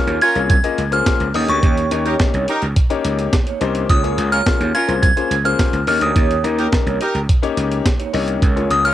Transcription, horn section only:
0, 0, Header, 1, 2, 480
1, 0, Start_track
1, 0, Tempo, 566038
1, 1381, Time_signature, 4, 2, 24, 8
1, 7575, End_track
2, 0, Start_track
2, 0, Title_t, "Horn section"
2, 0, Program_c, 0, 61
2, 183, Note_on_c, 0, 61, 105
2, 184, Note_on_c, 0, 65, 108
2, 184, Note_on_c, 0, 70, 112
2, 335, Note_off_c, 0, 61, 0
2, 336, Note_off_c, 0, 65, 0
2, 336, Note_off_c, 0, 70, 0
2, 1742, Note_on_c, 0, 63, 96
2, 1742, Note_on_c, 0, 70, 93
2, 1744, Note_on_c, 0, 67, 95
2, 1818, Note_off_c, 0, 63, 0
2, 1818, Note_off_c, 0, 70, 0
2, 1819, Note_off_c, 0, 67, 0
2, 2102, Note_on_c, 0, 67, 92
2, 2103, Note_on_c, 0, 70, 117
2, 2104, Note_on_c, 0, 63, 103
2, 2255, Note_off_c, 0, 67, 0
2, 2255, Note_off_c, 0, 70, 0
2, 2256, Note_off_c, 0, 63, 0
2, 3661, Note_on_c, 0, 61, 96
2, 3661, Note_on_c, 0, 65, 83
2, 3661, Note_on_c, 0, 70, 100
2, 3738, Note_off_c, 0, 61, 0
2, 3738, Note_off_c, 0, 65, 0
2, 3738, Note_off_c, 0, 70, 0
2, 4023, Note_on_c, 0, 70, 113
2, 4024, Note_on_c, 0, 61, 102
2, 4024, Note_on_c, 0, 65, 104
2, 4176, Note_off_c, 0, 61, 0
2, 4176, Note_off_c, 0, 65, 0
2, 4176, Note_off_c, 0, 70, 0
2, 5579, Note_on_c, 0, 67, 99
2, 5579, Note_on_c, 0, 70, 101
2, 5580, Note_on_c, 0, 63, 88
2, 5657, Note_off_c, 0, 63, 0
2, 5657, Note_off_c, 0, 67, 0
2, 5657, Note_off_c, 0, 70, 0
2, 5943, Note_on_c, 0, 63, 95
2, 5944, Note_on_c, 0, 67, 98
2, 5944, Note_on_c, 0, 70, 122
2, 6096, Note_off_c, 0, 63, 0
2, 6096, Note_off_c, 0, 67, 0
2, 6096, Note_off_c, 0, 70, 0
2, 7502, Note_on_c, 0, 61, 91
2, 7502, Note_on_c, 0, 65, 90
2, 7502, Note_on_c, 0, 70, 97
2, 7575, Note_off_c, 0, 61, 0
2, 7575, Note_off_c, 0, 65, 0
2, 7575, Note_off_c, 0, 70, 0
2, 7575, End_track
0, 0, End_of_file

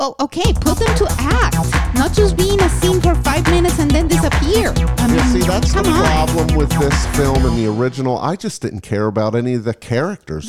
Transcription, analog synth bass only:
0, 0, Header, 1, 2, 480
1, 0, Start_track
1, 0, Key_signature, 1, "minor"
1, 0, Tempo, 431655
1, 496, Time_signature, 4, 2, 24, 8
1, 9282, End_track
2, 0, Start_track
2, 0, Title_t, "Analog synth bass"
2, 0, Program_c, 0, 38
2, 616, Note_on_c, 0, 28, 83
2, 693, Note_off_c, 0, 28, 0
2, 736, Note_on_c, 0, 28, 96
2, 813, Note_off_c, 0, 28, 0
2, 855, Note_on_c, 0, 28, 89
2, 933, Note_off_c, 0, 28, 0
2, 1096, Note_on_c, 0, 28, 86
2, 1173, Note_off_c, 0, 28, 0
2, 1216, Note_on_c, 0, 28, 101
2, 1293, Note_off_c, 0, 28, 0
2, 1336, Note_on_c, 0, 28, 90
2, 1413, Note_off_c, 0, 28, 0
2, 1576, Note_on_c, 0, 35, 87
2, 1653, Note_off_c, 0, 35, 0
2, 1696, Note_on_c, 0, 35, 99
2, 1773, Note_off_c, 0, 35, 0
2, 1816, Note_on_c, 0, 35, 91
2, 1893, Note_off_c, 0, 35, 0
2, 2056, Note_on_c, 0, 28, 83
2, 2133, Note_off_c, 0, 28, 0
2, 2176, Note_on_c, 0, 28, 99
2, 2253, Note_off_c, 0, 28, 0
2, 2296, Note_on_c, 0, 28, 84
2, 2373, Note_off_c, 0, 28, 0
2, 2536, Note_on_c, 0, 40, 84
2, 2613, Note_off_c, 0, 40, 0
2, 2656, Note_on_c, 0, 31, 97
2, 2733, Note_off_c, 0, 31, 0
2, 2776, Note_on_c, 0, 31, 94
2, 2853, Note_off_c, 0, 31, 0
2, 3016, Note_on_c, 0, 35, 87
2, 3093, Note_off_c, 0, 35, 0
2, 3136, Note_on_c, 0, 35, 100
2, 3213, Note_off_c, 0, 35, 0
2, 3256, Note_on_c, 0, 35, 91
2, 3333, Note_off_c, 0, 35, 0
2, 3496, Note_on_c, 0, 35, 85
2, 3573, Note_off_c, 0, 35, 0
2, 3616, Note_on_c, 0, 35, 95
2, 3693, Note_off_c, 0, 35, 0
2, 3736, Note_on_c, 0, 35, 91
2, 3813, Note_off_c, 0, 35, 0
2, 3976, Note_on_c, 0, 35, 86
2, 4053, Note_off_c, 0, 35, 0
2, 4095, Note_on_c, 0, 35, 104
2, 4173, Note_off_c, 0, 35, 0
2, 4215, Note_on_c, 0, 35, 81
2, 4293, Note_off_c, 0, 35, 0
2, 4455, Note_on_c, 0, 28, 83
2, 4533, Note_off_c, 0, 28, 0
2, 4576, Note_on_c, 0, 28, 92
2, 4653, Note_off_c, 0, 28, 0
2, 4695, Note_on_c, 0, 28, 93
2, 4773, Note_off_c, 0, 28, 0
2, 4936, Note_on_c, 0, 28, 86
2, 5013, Note_off_c, 0, 28, 0
2, 5056, Note_on_c, 0, 28, 99
2, 5133, Note_off_c, 0, 28, 0
2, 5176, Note_on_c, 0, 28, 91
2, 5253, Note_off_c, 0, 28, 0
2, 5416, Note_on_c, 0, 35, 92
2, 5493, Note_off_c, 0, 35, 0
2, 5536, Note_on_c, 0, 35, 97
2, 5613, Note_off_c, 0, 35, 0
2, 5656, Note_on_c, 0, 35, 95
2, 5733, Note_off_c, 0, 35, 0
2, 5896, Note_on_c, 0, 28, 90
2, 5973, Note_off_c, 0, 28, 0
2, 6016, Note_on_c, 0, 28, 99
2, 6093, Note_off_c, 0, 28, 0
2, 6136, Note_on_c, 0, 28, 83
2, 6213, Note_off_c, 0, 28, 0
2, 6376, Note_on_c, 0, 40, 85
2, 6453, Note_off_c, 0, 40, 0
2, 6496, Note_on_c, 0, 31, 96
2, 6573, Note_off_c, 0, 31, 0
2, 6616, Note_on_c, 0, 31, 95
2, 6693, Note_off_c, 0, 31, 0
2, 6856, Note_on_c, 0, 35, 85
2, 6933, Note_off_c, 0, 35, 0
2, 6975, Note_on_c, 0, 35, 99
2, 7053, Note_off_c, 0, 35, 0
2, 7096, Note_on_c, 0, 35, 95
2, 7173, Note_off_c, 0, 35, 0
2, 7336, Note_on_c, 0, 35, 86
2, 7413, Note_off_c, 0, 35, 0
2, 7456, Note_on_c, 0, 35, 95
2, 7533, Note_off_c, 0, 35, 0
2, 7576, Note_on_c, 0, 35, 89
2, 7653, Note_off_c, 0, 35, 0
2, 7816, Note_on_c, 0, 30, 89
2, 7893, Note_off_c, 0, 30, 0
2, 7936, Note_on_c, 0, 30, 102
2, 8013, Note_off_c, 0, 30, 0
2, 8056, Note_on_c, 0, 30, 84
2, 8133, Note_off_c, 0, 30, 0
2, 8176, Note_on_c, 0, 28, 101
2, 8399, Note_off_c, 0, 28, 0
2, 9282, End_track
0, 0, End_of_file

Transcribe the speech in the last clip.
Oh, okay, put them to act, not just be in a scene for five minutes and then disappear. I mean, yeah, see, that's the come on. problem with this film and the original. I just didn't care about any of the characters.